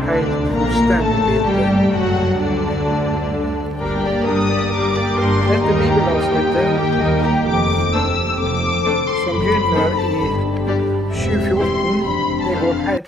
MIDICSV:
0, 0, Header, 1, 7, 480
1, 0, Start_track
1, 0, Tempo, 471328
1, 41, Time_signature, 4, 2, 24, 8
1, 3400, Tempo, 458015
1, 11560, Tempo, 472441
1, 13439, End_track
2, 0, Start_track
2, 0, Title_t, "Violin section"
2, 0, Program_c, 0, 48
2, 49, Note_on_c, 0, 74, 57
2, 500, Note_off_c, 0, 74, 0
2, 521, Note_on_c, 0, 82, 73
2, 999, Note_off_c, 0, 82, 0
2, 1023, Note_on_c, 0, 81, 69
2, 1485, Note_off_c, 0, 81, 0
2, 1490, Note_on_c, 0, 79, 61
2, 1963, Note_off_c, 0, 79, 0
2, 1970, Note_on_c, 0, 78, 73
2, 2449, Note_off_c, 0, 78, 0
2, 2464, Note_on_c, 0, 74, 58
2, 3629, Note_off_c, 0, 74, 0
2, 3884, Note_on_c, 0, 79, 60
2, 4335, Note_off_c, 0, 79, 0
2, 4366, Note_on_c, 0, 87, 79
2, 4846, Note_off_c, 0, 87, 0
2, 4851, Note_on_c, 0, 86, 75
2, 5335, Note_on_c, 0, 84, 74
2, 5340, Note_off_c, 0, 86, 0
2, 5805, Note_on_c, 0, 82, 74
2, 5809, Note_off_c, 0, 84, 0
2, 6285, Note_off_c, 0, 82, 0
2, 6294, Note_on_c, 0, 79, 76
2, 6991, Note_off_c, 0, 79, 0
2, 7003, Note_on_c, 0, 79, 66
2, 7481, Note_off_c, 0, 79, 0
2, 7491, Note_on_c, 0, 82, 70
2, 7575, Note_off_c, 0, 82, 0
2, 7733, Note_on_c, 0, 86, 84
2, 8203, Note_on_c, 0, 88, 77
2, 8206, Note_off_c, 0, 86, 0
2, 8689, Note_on_c, 0, 86, 91
2, 8697, Note_off_c, 0, 88, 0
2, 9400, Note_on_c, 0, 84, 75
2, 9402, Note_off_c, 0, 86, 0
2, 9624, Note_on_c, 0, 83, 77
2, 9649, Note_off_c, 0, 84, 0
2, 10348, Note_off_c, 0, 83, 0
2, 10351, Note_on_c, 0, 81, 64
2, 10587, Note_on_c, 0, 83, 75
2, 10596, Note_off_c, 0, 81, 0
2, 10671, Note_off_c, 0, 83, 0
2, 11555, Note_on_c, 0, 76, 64
2, 11995, Note_off_c, 0, 76, 0
2, 12025, Note_on_c, 0, 84, 68
2, 12490, Note_off_c, 0, 84, 0
2, 12499, Note_on_c, 0, 83, 78
2, 12857, Note_off_c, 0, 83, 0
2, 12870, Note_on_c, 0, 81, 60
2, 12988, Note_off_c, 0, 81, 0
2, 12993, Note_on_c, 0, 77, 61
2, 13439, Note_off_c, 0, 77, 0
2, 13439, End_track
3, 0, Start_track
3, 0, Title_t, "Violin section"
3, 0, Program_c, 1, 48
3, 30, Note_on_c, 1, 62, 50
3, 490, Note_off_c, 1, 62, 0
3, 518, Note_on_c, 1, 70, 57
3, 992, Note_on_c, 1, 69, 59
3, 998, Note_off_c, 1, 70, 0
3, 1466, Note_on_c, 1, 67, 56
3, 1469, Note_off_c, 1, 69, 0
3, 1942, Note_off_c, 1, 67, 0
3, 1954, Note_on_c, 1, 66, 55
3, 2431, Note_off_c, 1, 66, 0
3, 2431, Note_on_c, 1, 62, 47
3, 3612, Note_off_c, 1, 62, 0
3, 3879, Note_on_c, 1, 70, 43
3, 3884, Note_off_c, 1, 70, 0
3, 3884, Note_on_c, 1, 70, 42
3, 4104, Note_on_c, 1, 67, 42
3, 4109, Note_off_c, 1, 70, 0
3, 4115, Note_on_c, 1, 74, 45
3, 4344, Note_on_c, 1, 70, 39
3, 4345, Note_off_c, 1, 70, 0
3, 4345, Note_on_c, 1, 70, 39
3, 4358, Note_off_c, 1, 67, 0
3, 4363, Note_off_c, 1, 74, 0
3, 4587, Note_on_c, 1, 74, 49
3, 4594, Note_on_c, 1, 67, 48
3, 4600, Note_off_c, 1, 70, 0
3, 4837, Note_on_c, 1, 70, 49
3, 4838, Note_off_c, 1, 70, 0
3, 4838, Note_on_c, 1, 70, 49
3, 4844, Note_off_c, 1, 74, 0
3, 4848, Note_off_c, 1, 67, 0
3, 5074, Note_off_c, 1, 70, 0
3, 5087, Note_on_c, 1, 74, 41
3, 5093, Note_on_c, 1, 67, 41
3, 5326, Note_on_c, 1, 70, 45
3, 5328, Note_off_c, 1, 70, 0
3, 5328, Note_on_c, 1, 70, 46
3, 5335, Note_off_c, 1, 74, 0
3, 5339, Note_off_c, 1, 67, 0
3, 5573, Note_on_c, 1, 74, 46
3, 5574, Note_off_c, 1, 70, 0
3, 5580, Note_on_c, 1, 67, 42
3, 5817, Note_on_c, 1, 70, 52
3, 5817, Note_on_c, 1, 75, 46
3, 5818, Note_off_c, 1, 74, 0
3, 5822, Note_off_c, 1, 67, 0
3, 6044, Note_off_c, 1, 70, 0
3, 6044, Note_off_c, 1, 75, 0
3, 6055, Note_on_c, 1, 67, 48
3, 6056, Note_on_c, 1, 79, 43
3, 6295, Note_on_c, 1, 75, 44
3, 6298, Note_on_c, 1, 70, 45
3, 6299, Note_off_c, 1, 67, 0
3, 6299, Note_off_c, 1, 79, 0
3, 6533, Note_on_c, 1, 79, 53
3, 6536, Note_on_c, 1, 67, 53
3, 6538, Note_off_c, 1, 75, 0
3, 6539, Note_off_c, 1, 70, 0
3, 6747, Note_on_c, 1, 75, 46
3, 6755, Note_on_c, 1, 70, 48
3, 6774, Note_off_c, 1, 79, 0
3, 6776, Note_off_c, 1, 67, 0
3, 6983, Note_off_c, 1, 75, 0
3, 6987, Note_off_c, 1, 70, 0
3, 6995, Note_on_c, 1, 67, 45
3, 6995, Note_on_c, 1, 79, 47
3, 7243, Note_on_c, 1, 70, 52
3, 7244, Note_on_c, 1, 75, 44
3, 7245, Note_off_c, 1, 67, 0
3, 7246, Note_off_c, 1, 79, 0
3, 7490, Note_off_c, 1, 70, 0
3, 7490, Note_on_c, 1, 67, 46
3, 7491, Note_off_c, 1, 75, 0
3, 7492, Note_on_c, 1, 79, 47
3, 7733, Note_off_c, 1, 67, 0
3, 7734, Note_off_c, 1, 79, 0
3, 8213, Note_on_c, 1, 69, 48
3, 8223, Note_on_c, 1, 72, 45
3, 8297, Note_off_c, 1, 69, 0
3, 8307, Note_off_c, 1, 72, 0
3, 9185, Note_on_c, 1, 69, 47
3, 9185, Note_on_c, 1, 72, 44
3, 9269, Note_off_c, 1, 69, 0
3, 9269, Note_off_c, 1, 72, 0
3, 10127, Note_on_c, 1, 69, 39
3, 10132, Note_on_c, 1, 72, 42
3, 10210, Note_off_c, 1, 69, 0
3, 10216, Note_off_c, 1, 72, 0
3, 11081, Note_on_c, 1, 67, 48
3, 11085, Note_on_c, 1, 74, 50
3, 11164, Note_off_c, 1, 67, 0
3, 11169, Note_off_c, 1, 74, 0
3, 12042, Note_on_c, 1, 72, 38
3, 12046, Note_on_c, 1, 67, 36
3, 12124, Note_off_c, 1, 72, 0
3, 12128, Note_off_c, 1, 67, 0
3, 13004, Note_on_c, 1, 69, 42
3, 13004, Note_on_c, 1, 72, 43
3, 13085, Note_off_c, 1, 69, 0
3, 13085, Note_off_c, 1, 72, 0
3, 13439, End_track
4, 0, Start_track
4, 0, Title_t, "French horn section"
4, 0, Program_c, 2, 60
4, 29, Note_on_c, 2, 50, 53
4, 489, Note_off_c, 2, 50, 0
4, 516, Note_on_c, 2, 58, 61
4, 997, Note_off_c, 2, 58, 0
4, 997, Note_on_c, 2, 57, 58
4, 1471, Note_off_c, 2, 57, 0
4, 1483, Note_on_c, 2, 55, 59
4, 1948, Note_on_c, 2, 54, 66
4, 1960, Note_off_c, 2, 55, 0
4, 2428, Note_off_c, 2, 54, 0
4, 2436, Note_on_c, 2, 50, 58
4, 3614, Note_off_c, 2, 50, 0
4, 3859, Note_on_c, 2, 67, 47
4, 3863, Note_on_c, 2, 58, 52
4, 7682, Note_off_c, 2, 67, 0
4, 7684, Note_off_c, 2, 58, 0
4, 7728, Note_on_c, 2, 60, 55
4, 7732, Note_on_c, 2, 69, 57
4, 8657, Note_off_c, 2, 60, 0
4, 8659, Note_off_c, 2, 69, 0
4, 8691, Note_on_c, 2, 60, 56
4, 8693, Note_on_c, 2, 69, 53
4, 9635, Note_off_c, 2, 60, 0
4, 9636, Note_off_c, 2, 69, 0
4, 9647, Note_on_c, 2, 69, 59
4, 9653, Note_on_c, 2, 60, 56
4, 10578, Note_off_c, 2, 69, 0
4, 10581, Note_off_c, 2, 60, 0
4, 10592, Note_on_c, 2, 62, 53
4, 10602, Note_on_c, 2, 67, 56
4, 11389, Note_off_c, 2, 62, 0
4, 11389, Note_off_c, 2, 67, 0
4, 11567, Note_on_c, 2, 60, 50
4, 11568, Note_on_c, 2, 67, 50
4, 12001, Note_off_c, 2, 60, 0
4, 12002, Note_off_c, 2, 67, 0
4, 12020, Note_on_c, 2, 67, 50
4, 12024, Note_on_c, 2, 60, 49
4, 12487, Note_off_c, 2, 67, 0
4, 12489, Note_off_c, 2, 60, 0
4, 12500, Note_on_c, 2, 62, 47
4, 12508, Note_on_c, 2, 60, 47
4, 12972, Note_off_c, 2, 60, 0
4, 12977, Note_off_c, 2, 62, 0
4, 12985, Note_on_c, 2, 60, 50
4, 12989, Note_on_c, 2, 62, 52
4, 13439, Note_off_c, 2, 60, 0
4, 13439, Note_off_c, 2, 62, 0
4, 13439, End_track
5, 0, Start_track
5, 0, Title_t, "Viola section"
5, 0, Program_c, 3, 48
5, 41, Note_on_c, 3, 50, 54
5, 495, Note_off_c, 3, 50, 0
5, 527, Note_on_c, 3, 58, 52
5, 1002, Note_off_c, 3, 58, 0
5, 1014, Note_on_c, 3, 57, 62
5, 1480, Note_off_c, 3, 57, 0
5, 1492, Note_on_c, 3, 55, 52
5, 1964, Note_off_c, 3, 55, 0
5, 1969, Note_on_c, 3, 54, 57
5, 2448, Note_off_c, 3, 54, 0
5, 2453, Note_on_c, 3, 50, 57
5, 3623, Note_off_c, 3, 50, 0
5, 3890, Note_on_c, 3, 62, 44
5, 3891, Note_on_c, 3, 55, 41
5, 4113, Note_off_c, 3, 55, 0
5, 4113, Note_off_c, 3, 62, 0
5, 4138, Note_on_c, 3, 58, 43
5, 4139, Note_off_c, 3, 58, 0
5, 4139, Note_on_c, 3, 58, 42
5, 4375, Note_off_c, 3, 58, 0
5, 4375, Note_on_c, 3, 55, 46
5, 4376, Note_on_c, 3, 62, 42
5, 4615, Note_off_c, 3, 55, 0
5, 4615, Note_off_c, 3, 62, 0
5, 4617, Note_on_c, 3, 58, 39
5, 4620, Note_off_c, 3, 58, 0
5, 4620, Note_on_c, 3, 58, 42
5, 4852, Note_on_c, 3, 55, 46
5, 4853, Note_on_c, 3, 62, 44
5, 4861, Note_off_c, 3, 58, 0
5, 5082, Note_off_c, 3, 55, 0
5, 5082, Note_off_c, 3, 62, 0
5, 5095, Note_on_c, 3, 58, 48
5, 5101, Note_off_c, 3, 58, 0
5, 5101, Note_on_c, 3, 58, 50
5, 5333, Note_on_c, 3, 55, 47
5, 5333, Note_on_c, 3, 62, 46
5, 5342, Note_off_c, 3, 58, 0
5, 5566, Note_on_c, 3, 58, 46
5, 5567, Note_off_c, 3, 58, 0
5, 5567, Note_on_c, 3, 58, 47
5, 5577, Note_off_c, 3, 55, 0
5, 5577, Note_off_c, 3, 62, 0
5, 5811, Note_on_c, 3, 55, 50
5, 5814, Note_on_c, 3, 63, 47
5, 5815, Note_off_c, 3, 58, 0
5, 6040, Note_off_c, 3, 55, 0
5, 6042, Note_off_c, 3, 63, 0
5, 6050, Note_on_c, 3, 58, 47
5, 6053, Note_on_c, 3, 67, 44
5, 6291, Note_on_c, 3, 63, 45
5, 6292, Note_on_c, 3, 55, 45
5, 6296, Note_off_c, 3, 58, 0
5, 6298, Note_off_c, 3, 67, 0
5, 6530, Note_on_c, 3, 67, 43
5, 6534, Note_on_c, 3, 58, 41
5, 6536, Note_off_c, 3, 55, 0
5, 6536, Note_off_c, 3, 63, 0
5, 6770, Note_on_c, 3, 55, 49
5, 6770, Note_on_c, 3, 63, 49
5, 6773, Note_off_c, 3, 67, 0
5, 6775, Note_off_c, 3, 58, 0
5, 6995, Note_off_c, 3, 55, 0
5, 6995, Note_off_c, 3, 63, 0
5, 7000, Note_on_c, 3, 58, 51
5, 7004, Note_on_c, 3, 67, 50
5, 7239, Note_on_c, 3, 55, 47
5, 7245, Note_on_c, 3, 63, 46
5, 7248, Note_off_c, 3, 58, 0
5, 7250, Note_off_c, 3, 67, 0
5, 7483, Note_on_c, 3, 58, 47
5, 7483, Note_on_c, 3, 67, 46
5, 7488, Note_off_c, 3, 55, 0
5, 7491, Note_off_c, 3, 63, 0
5, 7730, Note_off_c, 3, 58, 0
5, 7730, Note_off_c, 3, 67, 0
5, 8209, Note_on_c, 3, 57, 48
5, 8212, Note_on_c, 3, 62, 47
5, 8293, Note_off_c, 3, 57, 0
5, 8296, Note_off_c, 3, 62, 0
5, 9176, Note_on_c, 3, 62, 44
5, 9179, Note_on_c, 3, 57, 42
5, 9260, Note_off_c, 3, 62, 0
5, 9263, Note_off_c, 3, 57, 0
5, 10125, Note_on_c, 3, 60, 46
5, 10126, Note_on_c, 3, 63, 45
5, 10209, Note_off_c, 3, 60, 0
5, 10210, Note_off_c, 3, 63, 0
5, 11077, Note_on_c, 3, 62, 40
5, 11081, Note_on_c, 3, 55, 45
5, 11161, Note_off_c, 3, 62, 0
5, 11165, Note_off_c, 3, 55, 0
5, 12031, Note_on_c, 3, 64, 42
5, 12033, Note_on_c, 3, 55, 41
5, 12113, Note_off_c, 3, 64, 0
5, 12114, Note_off_c, 3, 55, 0
5, 12995, Note_on_c, 3, 62, 39
5, 12998, Note_on_c, 3, 50, 36
5, 13076, Note_off_c, 3, 62, 0
5, 13079, Note_off_c, 3, 50, 0
5, 13439, End_track
6, 0, Start_track
6, 0, Title_t, "Cello section"
6, 0, Program_c, 4, 48
6, 40, Note_on_c, 4, 38, 58
6, 495, Note_off_c, 4, 38, 0
6, 530, Note_on_c, 4, 46, 58
6, 1007, Note_on_c, 4, 45, 51
6, 1014, Note_off_c, 4, 46, 0
6, 1486, Note_off_c, 4, 45, 0
6, 1488, Note_on_c, 4, 43, 64
6, 1953, Note_off_c, 4, 43, 0
6, 1964, Note_on_c, 4, 42, 57
6, 2436, Note_off_c, 4, 42, 0
6, 2445, Note_on_c, 4, 38, 47
6, 3619, Note_off_c, 4, 38, 0
6, 3888, Note_on_c, 4, 43, 58
6, 4313, Note_off_c, 4, 43, 0
6, 4370, Note_on_c, 4, 43, 54
6, 4799, Note_off_c, 4, 43, 0
6, 4857, Note_on_c, 4, 43, 55
6, 5286, Note_off_c, 4, 43, 0
6, 5341, Note_on_c, 4, 43, 65
6, 5765, Note_off_c, 4, 43, 0
6, 5821, Note_on_c, 4, 39, 61
6, 6246, Note_off_c, 4, 39, 0
6, 6309, Note_on_c, 4, 39, 53
6, 6726, Note_off_c, 4, 39, 0
6, 6778, Note_on_c, 4, 39, 50
6, 7199, Note_off_c, 4, 39, 0
6, 7251, Note_on_c, 4, 39, 63
6, 7678, Note_off_c, 4, 39, 0
6, 7727, Note_on_c, 4, 41, 64
6, 8132, Note_off_c, 4, 41, 0
6, 8693, Note_on_c, 4, 41, 57
6, 9098, Note_off_c, 4, 41, 0
6, 9653, Note_on_c, 4, 42, 67
6, 10047, Note_off_c, 4, 42, 0
6, 10608, Note_on_c, 4, 43, 60
6, 11006, Note_off_c, 4, 43, 0
6, 11571, Note_on_c, 4, 40, 63
6, 11958, Note_off_c, 4, 40, 0
6, 12505, Note_on_c, 4, 41, 46
6, 12908, Note_off_c, 4, 41, 0
6, 13439, End_track
7, 0, Start_track
7, 0, Title_t, "Double bass section"
7, 0, Program_c, 5, 48
7, 49, Note_on_c, 5, 38, 51
7, 500, Note_off_c, 5, 38, 0
7, 533, Note_on_c, 5, 34, 57
7, 1015, Note_off_c, 5, 34, 0
7, 1016, Note_on_c, 5, 33, 61
7, 1491, Note_off_c, 5, 33, 0
7, 1497, Note_on_c, 5, 31, 58
7, 1957, Note_off_c, 5, 31, 0
7, 1960, Note_on_c, 5, 30, 55
7, 2434, Note_off_c, 5, 30, 0
7, 2452, Note_on_c, 5, 38, 50
7, 3623, Note_off_c, 5, 38, 0
7, 3881, Note_on_c, 5, 31, 58
7, 4309, Note_off_c, 5, 31, 0
7, 4365, Note_on_c, 5, 31, 53
7, 4796, Note_off_c, 5, 31, 0
7, 4858, Note_on_c, 5, 31, 57
7, 5287, Note_off_c, 5, 31, 0
7, 5339, Note_on_c, 5, 31, 56
7, 5764, Note_off_c, 5, 31, 0
7, 5808, Note_on_c, 5, 39, 64
7, 6240, Note_off_c, 5, 39, 0
7, 6295, Note_on_c, 5, 39, 62
7, 6719, Note_off_c, 5, 39, 0
7, 6770, Note_on_c, 5, 39, 63
7, 7195, Note_off_c, 5, 39, 0
7, 7250, Note_on_c, 5, 39, 58
7, 7677, Note_off_c, 5, 39, 0
7, 7736, Note_on_c, 5, 29, 63
7, 8136, Note_off_c, 5, 29, 0
7, 8695, Note_on_c, 5, 29, 56
7, 9099, Note_off_c, 5, 29, 0
7, 9665, Note_on_c, 5, 30, 60
7, 10053, Note_off_c, 5, 30, 0
7, 10604, Note_on_c, 5, 31, 59
7, 11004, Note_off_c, 5, 31, 0
7, 11567, Note_on_c, 5, 28, 61
7, 11956, Note_off_c, 5, 28, 0
7, 12501, Note_on_c, 5, 29, 50
7, 12906, Note_off_c, 5, 29, 0
7, 13439, End_track
0, 0, End_of_file